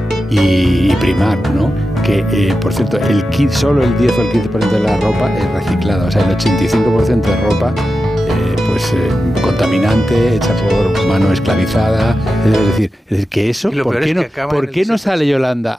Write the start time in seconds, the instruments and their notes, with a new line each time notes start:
Already playing: fingered electric bass A1, nylon-string guitar A2 A3, grand piano A3 D4 F#4 B4
0.10 nylon-string guitar A3, steel-string acoustic guitar A4
0.37 nylon-string guitar D3, steel-string acoustic guitar C#5, cajon slap
0.64 fingered electric bass B1, nylon-string guitar B3, cajon bass
0.89 nylon-string guitar A2, grand piano A3 D4 F#4 B4, steel-string acoustic guitar B4
1.05 cajon slap
1.18 fingered electric bass F#2, cajon bass
1.32 cajon slap
1.44 fingered electric bass D2, nylon-string guitar D3, cajon slap
1.58 cajon slap
1.71 fingered electric bass G#1
1.85 cajon slap
1.95 fingered electric bass A1, nylon-string guitar A2, grand piano A3 C#4 E4 C#5, cajon bass
2.11 cajon slap
2.23 nylon-string guitar A3
2.38 cajon slap
2.50 nylon-string guitar E3, cajon slap
2.76 fingered electric bass C#2, nylon-string guitar C#4, cajon bass
3.00 nylon-string guitar A2, grand piano A3 C#4 E4 C#5, cajon bass
3.29 fingered electric bass E2, cajon slap
3.43 cajon slap
3.55 fingered electric bass C#2, nylon-string guitar E3, cajon slap
3.70 cajon slap
3.80 fingered electric bass A1, nylon-string guitar A2, grand piano A3 F#4 G#4 C#5, cajon bass
4.08 nylon-string guitar A2, steel-string acoustic guitar B4
4.23 cajon slap
4.34 nylon-string guitar G#3, steel-string acoustic guitar A4
4.61 nylon-string guitar F#3, steel-string acoustic guitar B4, cajon slap
4.87 fingered electric bass A1, nylon-string guitar C#4, steel-string acoustic guitar A4, cajon bass
5.01 steel-string acoustic guitar G#4
5.12 nylon-string guitar A2, grand piano A3 F#4 G#4 C#5, cajon bass
5.40 fingered electric bass C#2, cajon bass
5.54 cajon slap
5.66 fingered electric bass E2, nylon-string guitar F#3, cajon slap
5.93 fingered electric bass G#1
6.08 cajon slap
6.18 fingered electric bass A1, nylon-string guitar A2, grand piano A3 C#4 E4 C#5, five-string banjo A3 A4, cajon bass
6.45 nylon-string guitar A3, five-string banjo C#4, steel-string acoustic guitar A4
6.72 nylon-string guitar E3, five-string banjo E4, cajon slap
6.98 fingered electric bass C#2, nylon-string guitar C#4, five-string banjo A4, cajon bass
7.23 nylon-string guitar A2, grand piano A3 C#4 E4 C5, five-string banjo C#4, steel-string acoustic guitar C#5, cajon bass
7.32 grand piano C#5
7.50 fingered electric bass E2, five-string banjo E4, steel-string acoustic guitar B4
7.65 cajon slap
7.76 fingered electric bass C#2, nylon-string guitar E3, five-string banjo C#4, steel-string acoustic guitar A4, cajon slap
8.04 fingered electric bass G#1, five-string banjo D4
8.17 five-string banjo E4
8.29 fingered electric bass A1, nylon-string guitar A2, five-string banjo D3 A4, grand piano A3 D4 F#4 B4, cajon bass
8.57 nylon-string guitar A3, five-string banjo D4, steel-string acoustic guitar B4
8.83 nylon-string guitar D3, five-string banjo F#4, cajon slap
8.99 cajon slap
9.09 fingered electric bass B1, nylon-string guitar B3, five-string banjo A4, cajon bass
9.35 nylon-string guitar A2, grand piano A3 D4 F#4 B4, five-string banjo D4, steel-string acoustic guitar D5
9.62 fingered electric bass F#2, five-string banjo F#4, steel-string acoustic guitar C#5, cajon bass
9.88 fingered electric bass D2, nylon-string guitar D3, five-string banjo D4, steel-string acoustic guitar B4, cajon slap
10.15 fingered electric bass G#1, five-string banjo F#4
10.29 cajon slap
10.41 fingered electric bass A1, nylon-string guitar A2, grand piano A3 C#4 E4 C#5, five-string banjo A3 A4, steel-string acoustic guitar B4, cajon bass
10.68 nylon-string guitar A3, five-string banjo C#4, steel-string acoustic guitar A4
10.94 nylon-string guitar E3, five-string banjo E4, steel-string acoustic guitar C#5, cajon slap
11.21 fingered electric bass C#2, nylon-string guitar C#4, five-string banjo A4, cajon bass
11.46 nylon-string guitar A2, grand piano A3 C#4 E4 B4, five-string banjo C#4, steel-string acoustic guitar C#5, cajon bass
11.55 grand piano C#5
11.74 fingered electric bass E2, five-string banjo E4, cajon slap
11.87 cajon slap
12.00 fingered electric bass C#2, nylon-string guitar E3, five-string banjo C#4, cajon slap
12.14 cajon slap
12.26 fingered electric bass A1, nylon-string guitar A2, grand piano G#3 F#4 G#4 C#5, five-string banjo A3, cajon bass
12.32 grand piano A3
12.53 nylon-string guitar A2, five-string banjo A3 G#4, steel-string acoustic guitar B4